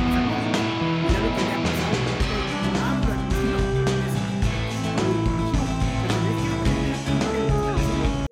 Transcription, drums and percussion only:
0.54 snare loud
0.54 crash medium
1.09 kick loud
1.09 snare medium
1.37 snare medium
1.65 snare loud
1.79 snare medium
1.93 snare loud
2.06 snare medium
2.20 kick loud
2.20 crash loud
2.47 open hi-hat soft
2.75 snare loud
2.75 open hi-hat medium
3.02 kick medium
3.02 open hi-hat soft
3.30 kick medium
3.30 open hi-hat medium
3.58 kick medium
3.58 open hi-hat soft
3.87 snare loud
3.87 open hi-hat medium
4.15 open hi-hat medium
4.42 kick medium
4.42 open hi-hat medium
4.70 open hi-hat soft
4.98 snare loud
4.98 open hi-hat medium
5.25 kick medium
5.25 open hi-hat medium
5.54 kick medium
5.54 open hi-hat medium
5.81 kick medium
5.81 open hi-hat medium
6.10 snare loud
6.10 open hi-hat medium
6.38 open hi-hat medium
6.65 kick loud
6.65 open hi-hat medium
6.94 open hi-hat medium
7.21 snare loud
7.21 open hi-hat medium
7.49 kick medium
7.49 open hi-hat soft
7.77 kick medium
7.77 open hi-hat medium
8.05 kick medium
8.05 open hi-hat medium

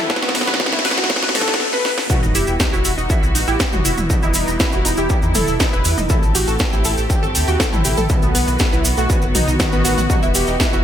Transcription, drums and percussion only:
0.10 kick loud
0.10 snare loud
0.16 snare medium
0.23 snare medium
0.29 snare medium
0.35 snare loud
0.35 open hi-hat loud
0.41 snare medium
0.47 snare medium
0.54 snare medium
0.60 kick loud
0.60 snare loud
0.66 snare medium
0.73 snare medium
0.79 snare medium
0.85 snare loud
0.85 open hi-hat loud
0.91 snare medium
0.98 snare medium
1.04 snare medium
1.10 kick loud
1.10 snare loud
1.16 snare loud
1.23 snare loud
1.29 snare medium
1.35 snare loud
1.35 mid tom medium
1.35 open hi-hat loud
1.41 snare loud
1.48 snare loud
1.54 snare loud
1.60 snare medium
1.73 snare medium
1.85 snare medium
1.98 snare medium
2.10 kick loud
2.10 cabasa medium
2.23 cabasa soft
2.35 open hi-hat loud
2.35 cabasa medium
2.47 cabasa soft
2.60 kick loud
2.60 snare loud
2.60 cabasa medium
2.73 cabasa soft
2.85 open hi-hat loud
2.85 cabasa medium
2.98 cabasa soft
3.10 kick loud
3.10 cabasa medium
3.23 cabasa soft
3.35 open hi-hat loud
3.35 cabasa medium
3.47 cabasa soft
3.60 kick loud
3.60 snare loud
3.60 cabasa medium
3.73 mid tom loud
3.73 cabasa soft
3.85 open hi-hat loud
3.85 cabasa loud
3.98 mid tom medium
3.98 cabasa soft
4.10 kick loud
4.10 cabasa medium
4.23 cabasa soft
4.34 open hi-hat loud
4.34 cabasa loud
4.48 cabasa soft
4.60 kick loud
4.60 snare loud
4.60 cabasa medium
4.72 cabasa soft
4.85 open hi-hat loud
4.85 cabasa loud
4.97 cabasa soft
5.10 kick loud
5.10 cabasa medium
5.22 cabasa soft
5.35 mid tom medium
5.35 open hi-hat loud
5.35 cabasa loud
5.48 cabasa soft
5.60 kick loud
5.60 snare loud
5.60 cabasa medium
5.73 cabasa soft
5.85 open hi-hat loud
5.85 cabasa medium
5.98 mid tom medium
5.98 cabasa soft
6.09 kick loud
6.09 cabasa medium
6.23 cabasa soft
6.35 open hi-hat loud
6.35 cabasa loud
6.47 cabasa soft
6.59 kick loud
6.59 snare loud
6.59 cabasa medium
6.73 cabasa soft
6.85 open hi-hat loud
6.85 cabasa loud
6.98 cabasa soft
7.10 kick loud
7.10 cabasa medium
7.23 cabasa soft
7.35 open hi-hat loud
7.35 cabasa loud
7.48 cabasa soft
7.60 kick loud
7.60 snare loud
7.60 cabasa medium
7.73 mid tom medium
7.73 cabasa soft
7.85 open hi-hat loud
7.85 cabasa loud
7.97 mid tom medium
7.97 cabasa soft
8.09 kick loud
8.09 cabasa soft
8.22 cabasa soft
8.35 open hi-hat loud
8.35 cabasa loud
8.48 cabasa soft
8.59 kick loud
8.59 snare loud
8.59 cabasa medium
8.73 cabasa soft
8.85 open hi-hat loud
8.85 cabasa loud
8.97 cabasa soft
9.10 kick loud
9.10 cabasa medium
9.22 cabasa soft
9.35 mid tom medium
9.35 open hi-hat loud
9.35 cabasa loud
9.48 cabasa soft
9.60 kick loud
9.60 snare loud
9.60 cabasa medium
9.72 cabasa soft
9.85 open hi-hat loud
9.85 cabasa loud
9.98 mid tom medium
9.98 cabasa soft
10.10 kick loud
10.10 cabasa medium
10.23 cabasa soft
10.35 open hi-hat loud
10.35 cabasa loud
10.47 cabasa soft
10.60 kick loud
10.60 snare loud
10.60 cabasa medium
10.73 cabasa soft

